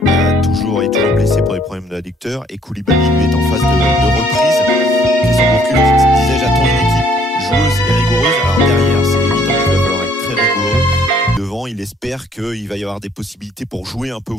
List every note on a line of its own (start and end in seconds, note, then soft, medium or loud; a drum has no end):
0.02 0.52 F1 loud
0.02 1.43 G#3 medium
0.02 1.44 B3 medium
0.02 1.45 D#4 medium
0.02 0.20 G4 medium
0.07 0.20 A#4 medium
0.07 0.20 D5 medium
0.07 0.76 G5 medium
0.20 0.39 G#4 medium
0.20 0.39 B4 medium
0.20 0.40 D#5 medium
0.61 muted clean electric guitar stroke soft
0.61 muted fingered electric bass stroke soft
0.76 0.95 F4 soft
0.76 0.95 B4 medium
0.76 muted clean electric guitar stroke soft
0.95 1.30 G#4 soft
0.95 1.11 G#4 medium
0.95 1.12 B4 medium
0.95 1.30 C#5 medium
0.95 1.13 D#5 medium
1.12 1.43 G#1 medium
1.12 muted clean electric guitar stroke soft
1.31 1.65 A#4 medium
1.31 1.65 D#5 medium
1.31 muted clean electric guitar stroke soft
2.88 3.51 D#2 loud
2.88 4.63 A#3 medium
2.88 4.64 C4 medium
2.88 3.23 F#4 medium
2.88 5.71 A#4 medium
2.88 3.23 C5 medium
2.88 4.65 F5 medium
2.88 3.24 F5 medium
2.88 5.71 A#5 medium
2.92 4.66 F#4 medium
3.46 muted clean electric guitar stroke soft
3.60 3.92 C#2 medium
3.60 4.72 D#6 medium
3.60 muted clean electric guitar stroke soft
3.64 4.30 F5 medium
3.81 3.96 F#4 medium
3.81 3.96 C5 medium
3.81 3.96 F5 medium
3.98 4.14 C2 medium
4.17 muted clean electric guitar stroke soft
4.33 5.05 D#5 medium
4.33 muted clean electric guitar stroke soft
4.67 5.74 A#3 soft
4.67 5.75 C4 soft
4.67 5.75 F4 soft
4.67 4.82 F#4 medium
4.67 5.76 F#4 soft
4.67 4.82 C5 medium
4.67 4.82 F5 medium
4.87 muted clean electric guitar stroke soft
5.04 5.78 D#5 medium
5.04 muted clean electric guitar stroke soft
5.04 muted fingered electric bass stroke soft
5.23 5.53 A#1 medium
5.23 muted clean electric guitar stroke soft
5.38 5.56 F#4 medium
5.38 5.56 C5 medium
5.38 5.57 F5 medium
5.59 muted clean electric guitar stroke soft
5.73 6.35 C#2 medium
5.73 8.55 B3 medium
5.73 8.55 C#4 medium
5.73 8.56 F4 medium
5.73 6.07 A4 medium
5.73 7.49 A4 medium
5.73 6.08 B4 medium
5.73 6.08 F5 medium
5.73 6.13 G5 loud
5.73 7.49 A5 medium
5.78 8.57 A4 medium
6.14 7.50 F5 medium
6.29 muted clean electric guitar stroke soft
6.46 6.76 B1 medium
6.46 muted clean electric guitar stroke soft
6.64 6.79 A4 medium
6.64 6.80 B4 medium
6.64 6.79 F5 medium
6.80 6.98 A1 medium
6.80 muted clean electric guitar stroke soft
7.00 muted clean electric guitar stroke soft
7.17 muted clean electric guitar stroke soft
7.51 7.83 G1 medium
7.51 7.66 A4 medium
7.51 7.66 B4 medium
7.51 8.57 B4 medium
7.51 7.66 F5 medium
7.51 8.58 B5 medium
7.51 8.64 F6 soft
7.71 muted clean electric guitar stroke soft
7.76 8.84 A6 soft
7.89 8.19 A1 medium
7.89 muted clean electric guitar stroke soft
8.08 muted clean electric guitar stroke soft
8.23 8.45 A4 medium
8.23 8.43 B4 medium
8.23 8.42 F5 medium
8.23 8.91 C#6 medium
8.43 8.57 F1 medium
8.43 muted clean electric guitar stroke soft
8.48 9.13 E6 medium
8.57 9.30 F#1 loud
8.57 11.37 A#3 medium
8.57 11.37 C#4 medium
8.57 11.37 F4 medium
8.57 8.92 G#4 medium
8.57 8.93 A#4 medium
8.57 10.34 C#5 medium
8.57 8.93 F5 medium
8.57 10.34 C#6 medium
8.62 11.37 G#4 medium
9.14 muted clean electric guitar stroke soft
9.30 9.61 G#1 medium
9.30 muted clean electric guitar stroke soft
9.50 9.65 G#4 medium
9.50 9.65 A#4 medium
9.50 9.64 F5 medium
9.66 9.82 F#1 medium
9.66 muted clean electric guitar stroke soft
9.85 muted clean electric guitar stroke soft
10.02 muted clean electric guitar stroke soft
10.37 10.51 G#4 medium
10.37 10.51 A#4 medium
10.37 11.37 C5 medium
10.37 10.51 F5 medium
10.37 11.37 C6 medium
10.37 11.37 G#6 medium
10.56 11.37 C7 soft
10.56 muted clean electric guitar stroke soft
10.73 11.03 F1 medium
10.73 muted clean electric guitar stroke soft
10.93 muted clean electric guitar stroke soft
11.08 11.25 G#4 medium
11.08 11.26 A#4 medium
11.08 11.26 F5 medium
11.27 11.37 A#1 medium
11.27 muted clean electric guitar stroke soft